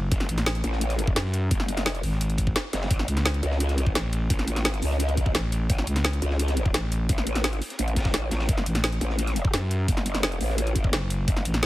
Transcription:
Already playing: F#1
0.11 F#1, kick, closed hi-hat, ride
0.20 snare
0.29 A1, closed hi-hat, ride
0.38 snare, closed hi-hat
0.46 snare, closed hi-hat, ride
0.55 closed hi-hat
0.64 A1, closed hi-hat, ride
0.72 snare
0.81 closed hi-hat, ride
0.90 snare, closed hi-hat
0.99 closed hi-hat, ride
1.07 kick
1.16 F#2, snare, closed hi-hat, ride
1.25 snare
1.33 closed hi-hat, ride
1.51 F#1, kick, closed hi-hat, ride
1.60 snare, ride
1.68 closed hi-hat, ride
1.77 snare, closed hi-hat
1.86 snare, closed hi-hat, ride
1.95 snare, closed hi-hat
2.03 G#1, open hi-hat, ride
2.12 snare
2.21 closed hi-hat, ride
2.30 closed hi-hat
2.38 kick, closed hi-hat, ride
2.47 kick
2.56 snare, closed hi-hat, ride
2.73 F#1, snare, closed hi-hat, ride
2.82 snare, ride
2.91 A1, kick, closed hi-hat, ride
2.99 snare
3.08 C#2, closed hi-hat, ride
3.17 snare, closed hi-hat
3.25 snare, closed hi-hat, ride
3.34 closed hi-hat
3.43 C#2, closed hi-hat, ride
3.51 snare
3.60 closed hi-hat, ride
3.69 snare, closed hi-hat
3.78 closed hi-hat, ride
3.87 kick
3.95 A1, snare, closed hi-hat, ride
4.03 snare
4.12 closed hi-hat, ride
4.30 A1, kick, closed hi-hat, ride
4.39 snare, ride
4.47 closed hi-hat, ride
4.56 snare, closed hi-hat
4.64 snare, closed hi-hat, ride
4.73 snare, closed hi-hat
4.82 C#2, open hi-hat, ride
4.91 snare
4.99 closed hi-hat, ride
5.09 closed hi-hat
5.17 kick, closed hi-hat, ride
5.26 kick
5.34 A1, snare, closed hi-hat, ride
5.44 ride
5.52 closed hi-hat, ride
5.69 A1, kick, closed hi-hat, ride
5.78 snare
5.87 C#2, closed hi-hat, ride
5.96 snare, closed hi-hat
6.04 snare, closed hi-hat, ride
6.13 closed hi-hat
6.22 C#2, closed hi-hat, ride
6.31 snare
6.39 closed hi-hat, ride
6.48 snare, closed hi-hat
6.57 closed hi-hat, ride
6.66 kick
6.74 A1, snare, closed hi-hat, ride
6.83 snare
6.92 closed hi-hat, ride
7.09 A1, kick, closed hi-hat, ride
7.17 snare, ride
7.27 closed hi-hat, ride
7.35 snare, closed hi-hat
7.44 snare, closed hi-hat, ride
7.53 snare, closed hi-hat
7.62 open hi-hat, ride
7.70 snare, closed hi-hat
7.78 A1, closed hi-hat, ride
7.88 closed hi-hat
7.96 kick, snare, closed hi-hat, ride
8.00 snare, ride
8.05 kick, snare, ride
8.14 snare, closed hi-hat, ride
8.31 A1, snare, closed hi-hat, ride
8.40 snare, ride
8.49 F#1, kick, closed hi-hat, ride
8.58 snare
8.66 A1, closed hi-hat, ride
8.74 snare, closed hi-hat
8.84 snare, closed hi-hat, ride
8.92 closed hi-hat
9.01 A1, closed hi-hat, ride
9.10 snare
9.19 closed hi-hat, ride
9.27 snare, closed hi-hat
9.36 closed hi-hat, ride
9.45 kick
9.53 F#2, snare, closed hi-hat, ride
9.62 snare
9.70 closed hi-hat, ride
9.88 F#1, kick, closed hi-hat, ride
9.97 snare, ride
10.06 closed hi-hat, ride
10.15 snare, closed hi-hat
10.23 snare, closed hi-hat, ride
10.32 snare, closed hi-hat
10.40 A1, open hi-hat, ride
10.50 snare
10.58 closed hi-hat, ride
10.67 closed hi-hat
10.76 kick, closed hi-hat, ride
10.84 kick
10.93 F#1, snare, closed hi-hat, ride
11.02 ride
11.10 closed hi-hat, ride
11.28 F#1, kick, closed hi-hat, ride
11.37 snare
11.45 A1, closed hi-hat, ride
11.54 snare, closed hi-hat

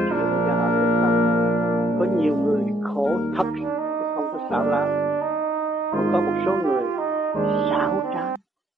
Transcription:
Already playing: F4 C5
0.10 A#1 F3 A#3 D4 A#4
0.85 F3
1.94 G3
2.31 G#3
3.05 D#2 G3 A#3 A#4
3.41 A#3
3.61 D4
3.78 D#4
4.32 C4
4.50 G1 G3 A#3 D4 A#4
5.21 D#4
5.92 G#1 D#3 G#3 F4 C5
6.64 G4
6.82 F4
6.98 D#4
7.34 D#2 D#3 G#3 D4 C5
8.04 C4

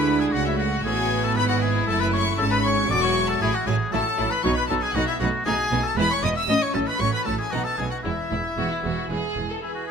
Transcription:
Already playing: D2 D3 G#3 D4 E4 G#4 B4 B5
0.20 G#4 G#5
0.32 C#2 C#3 A3 F#4 F#5
0.45 E4 E5
0.58 F#4 F#5
0.84 A1 A2 B3 C#4 E4 G#4 A4 G#5
1.23 A4 A5
1.36 G#1 G#2 C#4 E4 A4 B4 B5
1.49 F#4 F#5
1.61 G#4 G#5
1.87 F#1 F#2 A3 A4 A5
2.00 B4 B5
2.13 C#5 C#6
2.38 G#1 G#2 G#3 C#4 F#4 A4 A5
2.51 B4 B5
2.65 C#5 C#6
2.90 E1 E2 F#3 C#4 F#4 A4 D5 D6
3.02 C#5 C#6
3.27 A4 A5
3.41 A1 A2 F#3 E4 G#4 G#5
3.54 F#4 F#5
3.66 A1 A2 F#3 E4 G#4 G#5
3.92 A1 A2 F#3 C#4 E4 F#4 A4 A5
4.18 A1 A2 F#3 E4
4.30 B4 B5
4.43 B1 B2 F#3 B3 D#4 F#4 C#5 C#6
4.55 B4 B5
4.68 B1 B2 F#3 D#4 A4 A5
4.81 G#4 G#5
4.94 B1 B2 A3 D#4 F#4 F#5
5.06 E4 E5
5.19 B1 B2 A3 D#4 F#4 F#5
5.45 B1 B2 A3 D#4 F#4 G#4 G#5
5.71 B1 B2 A3 D#4
5.83 A4 A5
5.96 E1 E2 G#3 E4 G#4 B4 B5
6.11 C#5 C#6
6.22 E1 E2 G#3 E4 D#5 D#6
6.36 E5 E6
6.47 A1 A2 F#3 C#4 D#5 D#6
6.61 C#5 C#6
6.73 A1 A2 F#3 C#4 A4 A5
6.86 B4 B5
6.98 A1 A2 F#3 A3 C#4 F#4 C#5 C#6
7.12 B4 B5
7.24 A1 A2 F#3 C#4 A4 A5
7.38 G#4 G#5
7.50 B1 B2 A3 B3 D#4 F#4 F#5
7.64 A4 A5
7.77 B1 B2 A3 D#4 G#4 G#5
7.90 F#4 F#5
8.03 E1 E2 G#3 E4 E5
8.31 E1 E2 G#3 E4
8.57 E1 E2 G#3 B3 E4 F#4
8.71 E4
8.83 E1 E2 G#3 F#4
9.10 E1 E2 G#3 B3 E4 G#4
9.36 E1 E2 G#3
9.51 A4
9.62 E2 E3 E4 G#4 B5
9.74 F#4
9.87 G#4

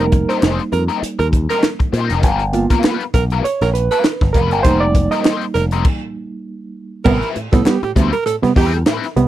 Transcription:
Already playing: F1 G3 A#3 D#4
0.00 A#4
0.12 muted overdriven electric guitar stroke, kick, closed hi-hat
0.29 G3 C4 D#4 A#4 C5, snare, closed hi-hat
0.41 F1 G3 C4 D#4 C5, snare, clap
0.59 closed hi-hat
0.72 F2 A#4, muted overdriven electric guitar stroke, closed hi-hat
0.88 G3 C4 D#4 A#4, closed hi-hat
1.02 muted overdriven electric guitar stroke, muted picked electric bass stroke, closed hi-hat
1.19 D#2 A#4, muted overdriven electric guitar stroke, closed hi-hat
1.33 kick, closed hi-hat
1.49 G3 C4 D#4 A#4, snare, closed hi-hat
1.63 muted overdriven electric guitar stroke, snare, clap
1.80 muted overdriven electric guitar stroke, kick, closed hi-hat
1.93 A#2 G3 C4 D#4 C5, closed hi-hat
2.09 F1 G3 C4 D#4 A#4, snare, closed hi-hat
2.23 G1 G3 B3 F4 A#4, kick, closed hi-hat
2.39 closed hi-hat
2.53 A#3 B3 F4, muted overdriven electric guitar stroke, closed hi-hat
2.70 G3 B3 F4 A#4, kick, snare, closed hi-hat
2.84 G3 B3 F4 B4, snare, clap
3.00 closed hi-hat
3.14 B1 A#4, muted overdriven electric guitar stroke, kick, snare, closed hi-hat
3.30 G3 B3 F4 A#4, closed hi-hat
3.44 C#5, muted overdriven electric guitar stroke, closed hi-hat
3.61 A#1 A#4, muted overdriven electric guitar stroke, snare, closed hi-hat
3.74 B4, closed hi-hat
3.91 G3 B3 F4 A#4 B4, closed hi-hat
4.04 muted overdriven electric guitar stroke, snare, clap
4.21 G1, muted overdriven electric guitar stroke, kick, snare
4.33 F1 G3 B3 F4 A#4 B4, kick, closed hi-hat
4.51 G1 G3 B3 F4 A#4, closed hi-hat
4.63 F1 G3 A#3 C4 D#4 A#4 C5, kick, closed hi-hat
4.80 D5
4.95 muted overdriven electric guitar stroke, kick, closed hi-hat
5.11 G3 C4 D#4 A#4 D#5, snare, closed hi-hat
5.25 G3 C4 D#4 C5, snare, clap
5.41 closed hi-hat
5.54 F1 A#4, muted overdriven electric guitar stroke, snare, closed hi-hat
5.71 G3 C4 D#4 A#4, closed hi-hat
5.85 kick, crash
7.05 A1 C3 G3 B3 C4 E4 A#4 B4, kick, crash
7.22 closed hi-hat
7.36 A2, muted picked electric bass stroke, closed hi-hat
7.52 A2 C3 G3 B3 A4, muted overdriven electric guitar stroke, kick, snare, closed hi-hat
7.66 G3 B3 G4, snare, clap
7.83 A2 G4, muted picked electric bass stroke, muted overdriven electric guitar stroke, closed hi-hat
7.96 D2 G3 B3 C4 E4 C5, kick, snare, closed hi-hat
8.13 A#4, muted overdriven electric guitar stroke, closed hi-hat
8.26 A2 A4, muted overdriven electric guitar stroke, closed hi-hat
8.43 C3 G3 B3, muted overdriven electric guitar stroke, muted picked electric bass stroke, snare, closed hi-hat
8.56 E2 G3 C4 E4 G4 B4, kick, open hi-hat
8.74 muted overdriven electric guitar stroke, closed hi-hat
8.86 A2 G3 C4 E4 B4, snare, clap
9.04 snare, closed hi-hat
9.16 C2 C3 G3 B3, muted overdriven electric guitar stroke, closed hi-hat

